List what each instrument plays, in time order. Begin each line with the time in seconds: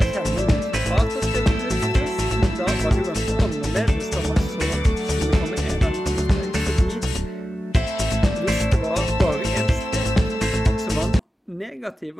0.00 analog synth bass A1, clean electric guitar A3 C4 E4 C5, string section A4 E5 A5 E6, soft synth lead C5, kick, closed hi-hat, cabasa
0.13 closed hi-hat, cabasa
0.25 analog synth bass A1, open hi-hat, cabasa
0.37 analog synth bass A1, soft synth lead D5, closed hi-hat, cabasa
0.48 analog synth bass A1, kick, snare, closed hi-hat, cabasa
0.62 cabasa
0.73 analog synth bass A1, clean electric guitar A3 C4 E4 B4, soft synth lead C5, open hi-hat, cabasa
0.86 analog synth bass A1, closed hi-hat, cabasa
0.98 analog synth bass A2, soft synth lead A4, kick, closed hi-hat, cabasa
1.10 open hi-hat, cabasa
1.22 analog synth bass A1, open hi-hat, cabasa
1.34 analog synth bass A1, soft synth lead A4, closed hi-hat, cabasa
1.46 analog synth bass A1, clean electric guitar A3 C4 E4 C5, kick, snare, closed hi-hat, cabasa
1.59 cabasa
1.70 analog synth bass A1, soft synth lead F#4, open hi-hat, cabasa
1.82 analog synth bass A2, closed hi-hat, cabasa
1.94 analog synth bass A1, clean electric guitar A3 C4 E4 C5, kick, closed hi-hat, cabasa
2.06 closed hi-hat, cabasa
2.19 analog synth bass A1, open hi-hat, cabasa
2.31 analog synth bass A1, closed hi-hat, cabasa
2.43 analog synth bass A1, soft synth lead E4, kick, snare, closed hi-hat, cabasa
2.55 cabasa
2.67 analog synth bass A1, clean electric guitar A3 C4 E4 C5, soft synth lead F#4, open hi-hat, cabasa
2.79 analog synth bass A1, closed hi-hat, cabasa
2.91 analog synth bass A2, soft synth lead G4, kick, closed hi-hat, cabasa
3.04 cabasa
3.15 analog synth bass A1, soft synth lead A4, open hi-hat, cabasa
3.28 analog synth bass A1, closed hi-hat, cabasa
3.39 analog synth bass A1, kick, snare, closed hi-hat, cabasa
3.52 cabasa
3.63 analog synth bass A1, open hi-hat, cabasa
3.76 analog synth bass A2, closed hi-hat, cabasa
3.88 analog synth bass D2, clean electric guitar F#3 A3 D4 A4, soft synth lead A4, string section D5 F#5 D6, kick, closed hi-hat, cabasa
4.00 closed hi-hat, cabasa
4.12 analog synth bass D2, open hi-hat, cabasa
4.24 analog synth bass D2, closed hi-hat, cabasa
4.36 analog synth bass D2, soft synth lead B4, kick, snare, closed hi-hat, cabasa
4.49 cabasa
4.60 analog synth bass D2, clean electric guitar F#3 A3 D4 F#4, open hi-hat, cabasa
4.72 analog synth bass D2, closed hi-hat, cabasa
4.85 analog synth bass D1, soft synth lead A4, kick, closed hi-hat, cabasa
4.97 open hi-hat, cabasa
5.08 analog synth bass D2, open hi-hat, cabasa
5.21 analog synth bass D2, closed hi-hat, cabasa
5.33 analog synth bass D2, clean electric guitar F#3 A3 D4 A4, kick, snare, closed hi-hat, cabasa
5.46 cabasa
5.57 analog synth bass D2, open hi-hat, cabasa
5.69 analog synth bass D1, closed hi-hat, cabasa
5.81 analog synth bass D2, clean electric guitar F#3 A3 D4 A4, soft synth lead F#4, string section C6, kick, closed hi-hat, cabasa
5.94 closed hi-hat, cabasa
6.06 analog synth bass D2, open hi-hat, cabasa
6.18 analog synth bass D2, closed hi-hat, cabasa
6.29 analog synth bass D2, soft synth lead G4, kick, snare, closed hi-hat, cabasa
6.43 cabasa
6.54 analog synth bass D2, clean electric guitar F#3 A3 D4 A4, soft synth lead A4, snare, open hi-hat, cabasa
6.66 analog synth bass D2, open hi-hat, cabasa
6.78 analog synth bass D1, kick, closed hi-hat, cabasa
6.90 closed hi-hat, cabasa
7.02 analog synth bass C2, open hi-hat, cabasa
7.15 analog synth bass D1, closed hi-hat, cabasa
7.75 analog synth bass A1, clean electric guitar A3 C4 E4 C5, string section C5 E5 A5 E6, soft synth lead E5, kick, closed hi-hat, crash, cabasa
7.87 closed hi-hat, cabasa
7.99 analog synth bass A1, open hi-hat, cabasa
8.11 analog synth bass A1, closed hi-hat, cabasa
8.23 analog synth bass A1, soft synth lead D5, kick, snare, closed hi-hat, cabasa
8.36 cabasa
8.47 analog synth bass A1, clean electric guitar A3 C4 E4 C5, open hi-hat, cabasa
8.60 analog synth bass A1, closed hi-hat, cabasa
8.71 analog synth bass A2, soft synth lead C5, kick, closed hi-hat, cabasa
8.84 cabasa
8.96 analog synth bass A1, open hi-hat, cabasa
9.08 analog synth bass A1, closed hi-hat, cabasa
9.20 analog synth bass A1, clean electric guitar A3 C4 E4 C5, kick, snare, closed hi-hat, cabasa
9.32 cabasa
9.44 analog synth bass A1, open hi-hat, cabasa
9.56 analog synth bass A2, closed hi-hat, cabasa
9.68 analog synth bass A1, clean electric guitar A3 C4 E4 C5, soft synth lead C5, kick, closed hi-hat, cabasa
9.80 closed hi-hat, cabasa
9.93 analog synth bass A1, open hi-hat, cabasa
10.05 analog synth bass A1, closed hi-hat, cabasa
10.16 analog synth bass A1, soft synth lead A4, kick, snare, closed hi-hat, cabasa
10.30 cabasa
10.41 analog synth bass A1, clean electric guitar A3 C4 E4 C5, open hi-hat, cabasa
10.53 analog synth bass A1, closed hi-hat, cabasa
10.65 analog synth bass A2, kick, closed hi-hat, cabasa
10.79 cabasa
10.90 analog synth bass A1, open hi-hat, cabasa
11.01 analog synth bass A1, closed hi-hat, cabasa
11.14 analog synth bass A1, kick, snare, open hi-hat, cabasa